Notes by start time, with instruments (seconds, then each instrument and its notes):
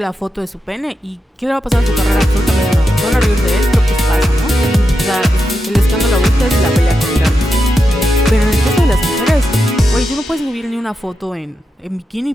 1.72 fm bass G#1, analog polysynth B3 D#4 F#4 A#4, vibraphone G#4 B4, kick, closed hi-hat, ride, high conga, shaker
1.86 closed hi-hat, shaker
1.97 fm bass G#1, open hi-hat, shaker
2.11 vibraphone G#4 B4, shaker
2.22 kick, clap, closed hi-hat, ride, low conga, shaker
2.36 closed hi-hat, high conga, shaker
2.47 fm bass C#2, analog polysynth B3 D#4 F#4 A#4, vibraphone A#4 C#5, open hi-hat, low conga, shaker
2.62 low conga, shaker
2.73 kick, closed hi-hat, ride, shaker
2.87 fm bass G#2, closed hi-hat, shaker
2.98 vibraphone G#4 B4, open hi-hat, high conga, shaker
3.12 fm bass B1, closed hi-hat, shaker
3.23 kick, clap, closed hi-hat, ride, shaker
3.37 fm bass G#1, vibraphone B3 G#4, closed hi-hat, shaker
3.48 open hi-hat, shaker
3.63 closed hi-hat, shaker
3.73 fm bass G#1, analog polysynth B3 D#4 F#4 A#4, vibraphone F#4 A#4, kick, closed hi-hat, ride, high conga, shaker
3.88 closed hi-hat, shaker
3.99 fm bass G#1, open hi-hat, shaker
4.13 vibraphone F#4 A#4, shaker
4.23 kick, clap, closed hi-hat, ride, low conga, shaker
4.38 closed hi-hat, high conga, shaker
4.49 fm bass C#2, analog polysynth B3 D#4 F#4 A#4, vibraphone G#4 B4, open hi-hat, shaker
4.63 low conga, shaker
4.74 kick, closed hi-hat, ride, shaker
4.89 fm bass D#1, closed hi-hat, shaker
4.99 vibraphone F#4 A#4, open hi-hat, high conga, shaker
5.14 closed hi-hat, shaker
5.24 kick, clap, closed hi-hat, ride, shaker
5.39 vibraphone A3 F#4, closed hi-hat, shaker
5.50 open hi-hat, shaker
5.64 closed hi-hat, shaker
5.75 fm bass A1, analog polysynth B3 C#4 E4 G#4, vibraphone C#4 A4, kick, closed hi-hat, ride, high conga, shaker
5.90 closed hi-hat, shaker
6.00 fm bass A1, open hi-hat, shaker
6.15 vibraphone C#4 A4, shaker
6.25 kick, clap, closed hi-hat, ride, low conga, shaker
6.40 closed hi-hat, high conga, shaker
6.51 fm bass C#2, analog polysynth B3 C#4 E4 G#4, vibraphone G#4 B4, digital synth lead D#5, open hi-hat, low conga, shaker
6.65 low conga, shaker
6.76 digital synth lead F#5, kick, closed hi-hat, ride, shaker
6.90 fm bass A2, closed hi-hat, shaker
7.01 vibraphone C#4 A4, open hi-hat, high conga, shaker
7.16 fm bass C#2, closed hi-hat, shaker
7.26 kick, clap, closed hi-hat, ride, shaker
7.41 fm bass A1, vibraphone A3 F#4, closed hi-hat, shaker
7.52 digital synth lead B5, open hi-hat, shaker
7.66 closed hi-hat, shaker
7.77 fm bass A1, analog polysynth B3 C#4 E4 G#4, vibraphone A4 C#5, kick, closed hi-hat, ride, high conga, shaker
7.91 closed hi-hat, shaker
8.02 fm bass A1, digital synth lead G#5, open hi-hat, shaker
8.16 vibraphone A4 C#5, digital synth lead G#5, shaker
8.27 kick, clap, closed hi-hat, ride, low conga, shaker
8.42 closed hi-hat, high conga, shaker
8.52 fm bass C#2, analog polysynth B3 C#4 E4 G#4, vibraphone C#4 A4, open hi-hat, low conga, shaker
8.66 closed hi-hat, low conga, shaker
8.78 digital synth lead B5, kick, closed hi-hat, ride, shaker
8.92 fm bass E1, closed hi-hat, shaker
9.03 vibraphone E4 G#4, open hi-hat, high conga, shaker
9.17 closed hi-hat, shaker
9.28 kick, clap, closed hi-hat, ride, shaker
9.42 vibraphone A3 F#4, closed hi-hat, shaker
9.53 fm bass A2, open hi-hat, shaker
9.68 closed hi-hat, shaker
9.78 fm bass G#1, analog polysynth B3 D#4 F#4 A#4, vibraphone G#4, kick, crash